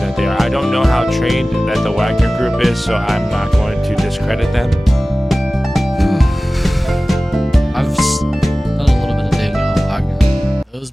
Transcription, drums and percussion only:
0.40 snare medium
0.40 ride medium
0.62 ride medium
0.84 kick loud
0.84 ride medium
1.30 snare medium
1.30 ride medium
1.75 snare medium
1.75 ride medium
1.97 ride medium
2.19 kick loud
2.19 ride medium
2.64 snare medium
2.64 ride medium
3.09 snare medium
3.09 ride medium
3.31 ride medium
3.53 kick loud
3.53 ride medium
3.98 snare medium
3.98 ride medium
4.42 kick medium
4.57 kick medium
4.72 floor tom medium
4.86 kick loud
4.86 closed hi-hat medium
5.31 snare medium
5.31 closed hi-hat medium
5.76 snare medium
5.76 closed hi-hat medium
6.20 kick loud
6.20 closed hi-hat medium
6.65 snare medium
6.65 closed hi-hat medium
7.09 snare medium
7.09 closed hi-hat medium
7.54 kick loud
7.54 closed hi-hat medium
7.98 snare medium
7.98 closed hi-hat medium
8.43 snare medium
8.43 closed hi-hat medium
8.87 kick loud
8.87 closed hi-hat medium
9.32 snare medium
9.32 closed hi-hat medium
9.77 snare medium
9.77 closed hi-hat medium
10.21 kick loud
10.21 crash loud

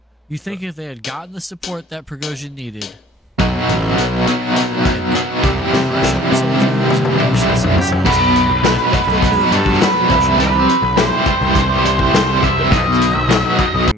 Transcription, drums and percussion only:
1.04 closed hi-hat soft
1.63 closed hi-hat soft
2.22 closed hi-hat medium
2.81 closed hi-hat soft
3.39 kick medium
3.39 closed hi-hat medium
3.69 closed hi-hat medium
3.98 closed hi-hat medium
4.27 closed hi-hat medium
4.56 closed hi-hat medium
4.85 kick medium
4.85 closed hi-hat medium
5.15 closed hi-hat medium
5.44 kick medium
5.44 closed hi-hat medium
5.73 snare soft
6.03 snare medium
6.32 high tom medium
6.61 high tom medium
6.90 mid tom medium
7.05 mid tom medium
7.20 mid tom medium
7.34 mid tom medium
7.49 mid tom medium
7.64 floor tom medium
7.78 floor tom medium
7.92 floor tom medium
8.06 kick medium
8.06 crash medium
8.36 closed hi-hat medium
8.65 snare medium
8.65 closed hi-hat medium
8.93 kick medium
8.93 closed hi-hat medium
9.22 kick medium
9.22 closed hi-hat medium
9.52 closed hi-hat medium
9.66 kick medium
9.82 snare medium
9.82 closed hi-hat medium
10.10 kick medium
10.10 closed hi-hat medium
10.40 closed hi-hat medium
10.69 closed hi-hat medium
10.97 snare medium
10.97 closed hi-hat medium
11.26 kick medium
11.26 closed hi-hat medium
11.55 kick medium
11.55 closed hi-hat medium
11.85 closed hi-hat medium
11.99 kick medium
12.15 snare loud
12.15 closed hi-hat medium
12.43 kick medium
12.43 closed hi-hat medium
12.72 kick medium
12.72 closed hi-hat medium
13.01 closed hi-hat medium
13.31 snare loud
13.31 closed hi-hat medium
13.59 kick medium
13.59 closed hi-hat medium
13.88 kick medium
13.88 closed hi-hat medium

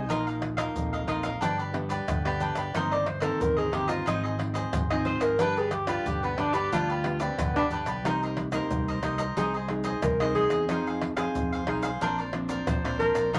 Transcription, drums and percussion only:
0.10 pandeiro medium
0.10 tamborim medium
0.10 shaker medium
0.10 surdo medium
0.27 pandeiro soft
0.27 shaker soft
0.42 pandeiro medium
0.42 tamborim medium
0.42 surdo soft
0.58 pandeiro medium
0.58 tamborim medium
0.58 shaker medium
0.58 surdo soft
0.76 pandeiro medium
0.76 shaker medium
0.76 surdo medium
0.93 pandeiro soft
0.93 shaker soft
1.08 pandeiro medium
1.08 tamborim medium
1.23 pandeiro medium
1.23 shaker medium
1.23 surdo soft
1.42 pandeiro medium
1.42 shaker medium
1.42 surdo medium
1.59 pandeiro soft
1.59 shaker soft
1.74 pandeiro medium
1.74 tamborim medium
1.90 pandeiro medium
1.90 shaker medium
1.90 surdo soft
2.08 pandeiro medium
2.08 tamborim medium
2.08 shaker medium
2.08 surdo loud
2.26 pandeiro soft
2.26 tamborim medium
2.26 shaker soft
2.40 pandeiro medium
2.40 shaker medium
2.55 pandeiro medium
2.55 tamborim medium
2.55 shaker medium
2.75 pandeiro medium
2.75 tamborim medium
2.75 shaker medium
2.75 surdo medium
2.92 pandeiro soft
2.92 shaker soft
3.06 pandeiro medium
3.06 tamborim medium
3.06 surdo soft
3.22 pandeiro medium
3.22 tamborim medium
3.22 shaker medium
3.22 surdo soft
3.41 pandeiro medium
3.41 shaker medium
3.41 surdo medium
3.58 pandeiro soft
3.58 shaker soft
3.73 pandeiro medium
3.73 tamborim medium
3.89 pandeiro medium
3.89 shaker medium
3.89 surdo soft
4.07 pandeiro medium
4.07 shaker medium
4.07 surdo medium
4.25 pandeiro soft
4.25 shaker soft
4.39 pandeiro medium
4.39 tamborim medium
4.55 pandeiro medium
4.55 shaker medium
4.55 surdo soft
4.73 pandeiro medium
4.73 tamborim medium
4.73 shaker medium
4.73 surdo loud
4.91 pandeiro soft
4.91 tamborim medium
4.91 shaker soft
5.05 pandeiro medium
5.21 pandeiro medium
5.21 tamborim medium
5.21 shaker medium
5.39 pandeiro medium
5.39 tamborim medium
5.39 shaker medium
5.39 surdo medium
5.57 pandeiro soft
5.57 shaker soft
5.71 pandeiro medium
5.71 tamborim medium
5.71 shaker medium
5.71 surdo soft
5.87 pandeiro medium
5.87 tamborim medium
5.87 shaker medium
5.87 surdo soft
6.06 pandeiro medium
6.06 shaker medium
6.06 surdo medium
6.24 pandeiro soft
6.24 shaker soft
6.38 pandeiro medium
6.38 tamborim medium
6.54 pandeiro medium
6.54 shaker medium
6.54 surdo soft
6.72 pandeiro medium
6.72 shaker medium
6.72 surdo medium
6.90 pandeiro soft
6.90 shaker soft
7.04 pandeiro medium
7.04 tamborim medium
7.20 pandeiro medium
7.20 shaker medium
7.20 surdo soft
7.39 pandeiro medium
7.39 tamborim medium
7.39 shaker medium
7.39 surdo loud
7.56 pandeiro soft
7.56 tamborim medium
7.56 shaker soft
7.71 pandeiro medium
7.71 shaker medium
7.71 surdo soft
7.86 pandeiro medium
7.86 tamborim medium
7.86 shaker medium
8.05 pandeiro medium
8.05 tamborim medium
8.05 shaker medium
8.05 surdo medium
8.23 pandeiro soft
8.23 shaker soft
8.37 pandeiro medium
8.37 tamborim medium
8.37 surdo soft
8.52 pandeiro medium
8.52 tamborim medium
8.52 shaker medium
8.52 surdo soft
8.71 pandeiro medium
8.71 shaker medium
8.71 surdo medium
8.88 pandeiro soft
8.88 shaker soft
9.03 pandeiro medium
9.03 tamborim medium
9.03 shaker medium
9.19 pandeiro medium
9.19 shaker medium
9.19 surdo soft
9.37 pandeiro medium
9.37 shaker medium
9.37 surdo medium
9.54 pandeiro soft
9.54 shaker soft
9.68 pandeiro medium
9.68 tamborim medium
9.84 pandeiro medium
9.84 shaker medium
9.84 surdo soft
10.02 pandeiro medium
10.02 tamborim medium
10.02 shaker medium
10.02 surdo loud
10.20 pandeiro soft
10.20 tamborim medium
10.20 shaker soft
10.35 pandeiro medium
10.50 pandeiro medium
10.50 tamborim medium
10.50 shaker medium
10.69 pandeiro medium
10.69 tamborim medium
10.69 shaker medium
10.69 surdo medium
10.87 pandeiro soft
10.87 shaker soft
11.02 pandeiro medium
11.02 tamborim medium
11.02 surdo soft
11.17 pandeiro medium
11.17 tamborim medium
11.17 shaker medium
11.17 surdo soft
11.35 pandeiro medium
11.35 shaker medium
11.35 surdo medium
11.53 pandeiro soft
11.53 shaker soft
11.67 pandeiro medium
11.67 tamborim medium
11.83 pandeiro medium
11.83 shaker medium
11.83 surdo soft
12.01 pandeiro medium
12.01 shaker medium
12.01 surdo medium
12.18 pandeiro soft
12.18 shaker soft
12.33 pandeiro medium
12.33 tamborim medium
12.49 pandeiro medium
12.49 shaker medium
12.49 surdo soft
12.67 pandeiro medium
12.67 tamborim medium
12.67 shaker medium
12.67 surdo loud
12.85 pandeiro soft
12.85 tamborim medium
12.85 shaker soft
13.00 pandeiro medium
13.00 surdo soft
13.15 pandeiro medium
13.15 tamborim medium
13.15 shaker medium
13.35 pandeiro medium
13.35 tamborim medium
13.35 shaker medium
13.35 surdo medium

